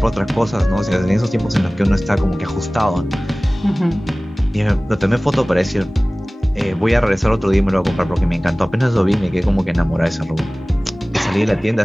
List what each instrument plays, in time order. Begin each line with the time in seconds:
Already playing: fingered electric bass C2, analog synth pad C3 G#3 D#4 F4, clean electric guitar F3 C4 D#4 G#4, harp G#4 A#4 D#5
0.13 closed hi-hat
0.28 fingered electric bass G#1, snare, closed hi-hat
0.45 closed hi-hat
0.60 fingered electric bass A#1, analog synth pad C#3 A#3, clean electric guitar G#3 C#4 F4, harp C#5, kick, closed hi-hat
0.77 closed hi-hat
0.91 fingered electric bass A#1, clean electric guitar A#2 G#3 C#4 F4, harp C5, closed hi-hat
1.08 closed hi-hat
1.24 closed hi-hat
1.39 fingered electric bass A#1, closed hi-hat
1.54 fingered electric bass F2, snare, closed hi-hat
1.70 closed hi-hat
1.85 fingered electric bass D#2, harp A#4, kick, closed hi-hat
2.02 closed hi-hat
2.17 analog synth pad C#3 G3 A#3 D#4, clean electric guitar D#3 A#3 C#4 G4, fingered electric bass D#3, harp G4, kick, closed hi-hat
2.33 closed hi-hat
2.49 fingered electric bass D#2, closed hi-hat
2.65 closed hi-hat
2.80 closed hi-hat
2.96 fingered electric bass C#2, closed hi-hat
3.11 fingered electric bass G1, clean electric guitar A#3 C#4 G4, snare, closed hi-hat
3.29 snare, closed hi-hat
3.43 fingered electric bass G#1, clean electric guitar G#3 C4 D#4 G4, kick, closed hi-hat, crash
3.76 closed hi-hat
3.91 fingered electric bass G#1, closed hi-hat
4.06 fingered electric bass D#2, snare, closed hi-hat
4.37 fingered electric bass G#1, kick, snare, closed hi-hat
4.54 closed hi-hat
4.69 fingered electric bass C2, clean electric guitar G#3 C4 D#4 G4, kick, closed hi-hat
5.01 fingered electric bass G#1, closed hi-hat
5.17 closed hi-hat
5.32 fingered electric bass A#1, clean electric guitar G#3 C4 D#4 G4, snare, closed hi-hat
5.48 closed hi-hat
5.63 fingered electric bass G1, closed hi-hat
5.81 closed hi-hat
5.96 fingered electric bass G#1, clean electric guitar G#3 C4 D#4 G4, kick, closed hi-hat
6.27 clean electric guitar C4 D#4 G4, closed hi-hat
6.43 fingered electric bass G#1, kick, closed hi-hat
6.59 fingered electric bass D#2, snare, closed hi-hat
6.90 fingered electric bass C2, kick, closed hi-hat
7.06 closed hi-hat
7.22 fingered electric bass A#1, clean electric guitar G#3 C4 D#4 G4, kick, closed hi-hat
7.53 fingered electric bass G#1, kick, closed hi-hat
7.69 closed hi-hat
7.85 fingered electric bass G1, clean electric guitar G#3 C4 D#4 G4, snare, closed hi-hat
8.01 closed hi-hat
8.16 fingered electric bass F1, clean electric guitar F3 C4 D#4 G#4, kick, closed hi-hat
8.34 closed hi-hat
8.48 closed hi-hat
8.80 clean electric guitar C4 D#4 G#4, closed hi-hat
8.96 fingered electric bass F2, closed hi-hat
9.11 fingered electric bass C2, snare, closed hi-hat
9.42 fingered electric bass F2, kick, snare, closed hi-hat
9.59 closed hi-hat
9.74 fingered electric bass C2, clean electric guitar F3 C4 D#4 G#4, kick, closed hi-hat
10.07 fingered electric bass D#2, closed hi-hat
10.22 closed hi-hat
10.37 fingered electric bass C2, clean electric guitar F3 C4 D#4 G#4, snare, closed hi-hat
10.54 closed hi-hat
10.69 fingered electric bass A#1, clean electric guitar A#2 G#3 C#4 F4, kick, closed hi-hat
10.87 closed hi-hat
11.01 fingered electric bass A#1, closed hi-hat
11.17 closed hi-hat
11.33 clean electric guitar G#3 C#4 F4, closed hi-hat
11.49 fingered electric bass A#1, closed hi-hat